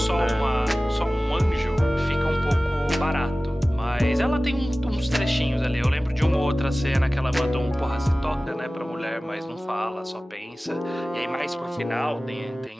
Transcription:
0.00 1.37 A1 medium
0.00 0.56 A3 medium
0.00 1.76 A3 medium
0.00 1.76 B3 medium
0.00 1.76 C#4 medium
0.00 0.57 E4 medium
0.00 0.70 A4 loud
0.00 0.57 B4 medium
0.00 0.58 C#5 medium
0.00 0.57 G#5 medium
0.29 closed hi-hat medium
0.66 1.67 A3 medium
0.66 1.68 E4 medium
0.66 1.05 G#4 loud
0.66 1.68 B4 medium
0.66 1.69 D#5 medium
0.66 1.68 G#5 medium
0.66 clap loud
0.66 closed hi-hat medium
1.05 1.80 A4 loud
1.40 1.74 E1 loud
1.40 kick medium
1.40 closed hi-hat medium
1.77 3.59 F#1 loud
1.77 2.79 C#3 medium
1.77 3.98 F#3 medium
1.77 2.79 F#3 medium
1.77 3.98 A#3 medium
1.77 3.97 E4 medium
1.77 2.80 E4 medium
1.77 3.64 A#4 loud
1.77 2.80 A#4 medium
1.77 kick loud
1.77 closed hi-hat medium
1.81 2.80 D5 medium
2.51 kick medium
2.51 closed hi-hat medium
2.89 3.90 F#3 medium
2.89 3.90 C#4 medium
2.89 3.90 E4 medium
2.89 3.91 A#4 medium
2.89 3.91 E5 medium
2.89 clap loud
2.89 closed hi-hat medium
3.62 3.97 A#1 loud
3.62 kick loud
3.62 closed hi-hat medium
4.00 5.82 B1 loud
4.00 5.01 B2 medium
4.00 6.20 A3 medium
4.00 8.40 B3 medium
4.00 5.01 B3 loud
4.00 6.20 D4 medium
4.00 5.02 D4 loud
4.00 5.02 A4 loud
4.00 5.02 C#5 loud
4.00 kick loud
4.00 closed hi-hat medium
4.73 closed hi-hat medium
5.11 6.12 B2 medium
5.11 6.12 B3 medium
5.11 6.13 D4 medium
5.11 6.13 A4 medium
5.11 5.19 D#5 medium
5.11 clap loud
5.11 closed hi-hat medium
5.21 6.17 E5 medium
5.84 6.19 B1 medium
5.84 kick loud
5.84 closed hi-hat medium
6.22 8.04 C#2 loud
6.22 8.42 C#3 medium
6.22 7.23 C#3 loud
6.22 7.23 B3 medium
6.22 8.42 D4 medium
6.22 7.24 D4 medium
6.22 8.42 F4 medium
6.22 7.24 F4 medium
6.22 6.30 C5 medium
6.22 kick loud
6.22 closed hi-hat medium
6.32 7.28 C#5 loud
6.95 kick loud
6.95 closed hi-hat medium
7.33 7.74 B2 medium
7.33 8.34 C#3 medium
7.33 8.34 B3 medium
7.33 8.35 D4 medium
7.33 8.35 F4 medium
7.33 8.35 B4 medium
7.33 clap loud
7.33 closed hi-hat medium
7.71 8.47 C#3 medium
7.71 7.88 G#5 medium
7.90 8.25 B5 medium
8.06 8.41 F1 medium
8.06 kick loud
8.06 closed hi-hat medium
8.28 8.62 G#5 medium
8.42 9.19 E3 medium
8.42 10.62 F#3 medium
8.42 10.62 C#4 soft
8.42 10.63 E4 soft
8.47 10.64 G#4 soft
8.47 10.65 A4 medium
9.20 9.58 E3 medium
9.57 10.30 F#3 medium
10.66 11.77 F3 medium
10.66 11.81 F3 medium
10.66 11.78 C4 soft
10.66 11.78 D#4 soft
10.66 11.78 G4 soft
10.66 11.78 G#4 soft
10.66 11.79 A#4 medium
11.77 12.68 A#2 medium
11.77 12.19 A#2 medium
11.77 12.68 A#3 soft
11.77 11.85 C#4 soft
11.77 12.68 G#4 soft
11.77 12.68 B4 medium
11.85 12.68 D4 soft
12.18 12.68 C3 medium

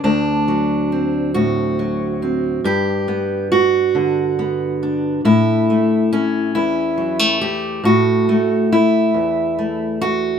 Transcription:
0.04 2.64 D2 medium
0.04 1.34 D4 medium
0.48 1.78 F#3 soft
0.92 2.21 C4 soft
1.34 2.65 A2 medium
1.34 2.65 F#4 medium
1.79 2.65 F#3 soft
2.22 2.60 C4 soft
2.64 5.20 G2 medium
2.64 3.51 G4 medium
3.08 4.38 B3 soft
3.52 5.25 F#4 loud
3.95 5.20 D3 medium
4.39 5.20 B3 soft
4.83 5.20 D4 soft
5.25 6.55 A2 medium
5.25 6.54 E4 medium
5.70 6.97 A3 soft
6.13 7.42 C#4 medium
6.55 7.80 E2 soft
6.55 7.41 E4 medium
6.97 7.19 F#3 soft
7.19 7.85 A3 soft
7.41 7.85 G4 medium
7.84 9.14 A2 medium
7.84 8.72 F#4 loud
8.29 9.57 A3 medium
8.72 10.01 E4 medium
9.14 10.38 E2 medium
9.59 10.38 A3 soft
10.01 10.38 F#4 loud

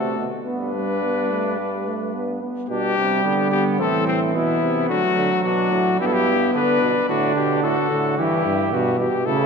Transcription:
0.00 0.19 C3 medium
0.00 0.28 A3 medium
0.00 0.17 F#4 medium
0.00 0.27 A4 medium
0.19 0.32 B2 medium
0.46 2.38 G2 medium
0.46 0.73 B3 medium
0.46 2.38 D4 medium
0.46 2.38 B4 medium
0.74 1.05 G3 soft
1.03 1.32 B3 medium
1.31 1.60 A3 soft
1.58 1.89 G3 medium
1.87 2.17 A3 medium
2.15 2.42 B3 medium
2.42 2.69 B3 medium
2.69 2.95 B2 medium
2.69 3.82 G3 medium
2.69 3.21 D4 medium
2.69 3.48 G4 medium
2.97 3.24 C3 medium
3.23 3.81 D3 medium
3.23 3.50 B3 medium
3.51 3.79 B3 medium
3.51 3.64 G4 medium
3.79 4.36 A2 medium
3.79 4.90 E3 medium
3.79 4.33 C4 medium
3.79 4.07 A4 medium
4.07 4.20 C4 medium
4.34 4.61 B2 medium
4.34 4.92 B3 medium
4.34 4.88 E4 medium
4.62 4.89 C3 medium
4.89 5.02 D3 medium
4.89 6.02 F#3 medium
4.89 5.44 A3 medium
4.89 5.43 F#4 medium
5.17 5.29 D3 medium
5.44 5.73 B2 medium
5.44 5.99 D4 medium
5.44 5.98 F#4 medium
5.72 5.99 A2 medium
5.99 6.53 G2 medium
5.99 6.92 B3 medium
5.99 6.54 E4 medium
5.99 6.08 G4 medium
6.06 6.15 A4 medium
6.13 6.53 G4 medium
6.54 6.81 D3 medium
6.54 7.08 D4 medium
6.54 7.08 B4 medium
6.82 6.94 B2 medium
7.08 7.35 A2 medium
7.08 7.89 D3 medium
7.08 7.66 D4 medium
7.08 7.35 F#4 medium
7.36 7.62 B2 medium
7.36 7.63 G4 medium
7.63 7.75 A2 medium
7.63 8.20 F#4 medium
7.63 8.16 A4 medium
7.90 8.19 A2 medium
7.90 8.17 D3 medium
8.17 8.71 G2 medium
8.17 8.45 E3 medium
8.17 8.71 E4 medium
8.17 9.00 G4 medium
8.45 8.75 G2 medium
8.72 8.98 G2 medium
8.72 9.08 B2 medium
8.72 8.99 F#4 medium
8.99 9.25 B2 medium
8.99 9.27 G4 medium
9.26 9.46 A2 medium
9.26 9.46 C#3 loud
9.26 9.46 E4 medium
9.26 9.46 A4 medium

